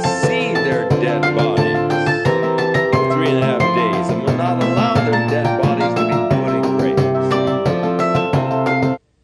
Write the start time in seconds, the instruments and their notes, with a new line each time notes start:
Already playing: nylon-string guitar F3, trombone A4
0.04 nylon-string guitar C4 E4 A4, cavaquinho A4 C5 F5, mandolin A5, pandeiro
0.22 nylon-string guitar C3 E3, cavaquinho E4 A4 C5 F5, pandeiro
0.40 cavaquinho A4 C5 F5, pandeiro
0.55 nylon-string guitar C4 E4 A4, mandolin A5, pandeiro
0.71 cavaquinho A4 C5 F5, pandeiro
0.90 nylon-string guitar D3 C4 F4 A4, cavaquinho D4 A4 C5 F5, trombone F4, pandeiro
1.07 cavaquinho A4 C5 F5, pandeiro
1.23 cavaquinho D4 A4 C5 F5, mandolin F5, pandeiro
1.39 nylon-string guitar C4 F4 A4, mandolin F5, muted cavaquinho stroke, pandeiro
1.57 nylon-string guitar A2 D3, mandolin A5, pandeiro
1.75 cavaquinho A4 C5 F5, pandeiro
1.90 nylon-string guitar C4 F4 A4, cavaquinho D4 A4 C5 F5, mandolin G5, pandeiro
2.06 cavaquinho A4 C5 F5, mandolin A5, pandeiro
2.25 nylon-string guitar E3 C4 G4 A#4, cavaquinho E4 A#4 C5 E5, trombone G4, mandolin A#5, pandeiro
2.42 nylon-string guitar C4 G4 A#4, cavaquinho A#4 C5 E5, pandeiro
2.58 mandolin A5, muted cavaquinho stroke, pandeiro
2.74 cavaquinho A#4 C5 E5, mandolin A#5, pandeiro
2.92 nylon-string guitar C3 E3 C4 G4 A#4, cavaquinho E4 A#4 C5 E5, mandolin C6, pandeiro
3.10 cavaquinho A#4 C5 E5, pandeiro
3.25 pandeiro
3.42 nylon-string guitar A3 C4 E4, cavaquinho A#4 C5 E5, pandeiro
3.60 nylon-string guitar F3, cavaquinho E4 A4 C5 F5, trombone E4, mandolin C6, pandeiro
3.77 cavaquinho A4 C5 F5, pandeiro
3.93 cavaquinho E4 A4 C5 F5, pandeiro
4.09 nylon-string guitar A3 C4 E4, muted cavaquinho stroke, pandeiro
4.27 nylon-string guitar B2, pandeiro
4.45 cavaquinho A4 C5 F5, pandeiro
4.60 nylon-string guitar A3 C4 E4, cavaquinho E4 A4 C5 F5, mandolin E5, pandeiro
4.76 nylon-string guitar A3 D4 F4, cavaquinho A4 C5 F5, pandeiro
4.95 nylon-string guitar A#2, trombone F4, cavaquinho A4 D5 F5 A#5, mandolin F5, pandeiro
5.12 nylon-string guitar A3 D4 F4, cavaquinho D5 F5 A#5, mandolin A5, pandeiro
5.28 muted cavaquinho stroke, pandeiro
5.44 cavaquinho D5 F5 A#5, mandolin G5, pandeiro
5.62 nylon-string guitar A#2 F3 A3 D4 F4, cavaquinho A4 D5 F5 A#5, pandeiro
5.80 cavaquinho D5 F5 A#5, mandolin F5, pandeiro
5.96 nylon-string guitar A3 D4 F4, mandolin E5, pandeiro
6.11 cavaquinho D5 F5 A#5, pandeiro
6.30 nylon-string guitar C3 G3 A#3 E4, cavaquinho E4 A#4 C5 E5, trombone G4, pandeiro
6.47 cavaquinho A#4 C5 E5, pandeiro
6.63 cavaquinho E4 A#4 C5 E5, pandeiro
6.79 nylon-string guitar G3 A#3 E4, muted cavaquinho stroke, pandeiro
6.98 nylon-string guitar G2 C3, pandeiro
7.15 cavaquinho A#4 C5 E5, pandeiro
7.31 nylon-string guitar G3 A#3 E4, cavaquinho E4 A#4 C5 E5, mandolin D5, pandeiro
7.47 cavaquinho A#4 C5 E5, pandeiro
7.65 nylon-string guitar F3 C4 E4 A4, cavaquinho E4 A4 C5 F5, trombone A4, pandeiro
7.83 nylon-string guitar C4 E4 A4, cavaquinho A4 C5 F5, pandeiro
7.99 mandolin E5, pandeiro
8.14 nylon-string guitar C4 E4 A4, cavaquinho A4 C5 F5, mandolin E5, pandeiro
8.33 nylon-string guitar C3 C4 E4 A4, cavaquinho E4 A4 C5 F5, pandeiro
8.51 cavaquinho A4 C5 F5, pandeiro
8.66 mandolin F5, pandeiro
8.82 nylon-string guitar C4 E4 A4, cavaquinho A4 C5 F5, pandeiro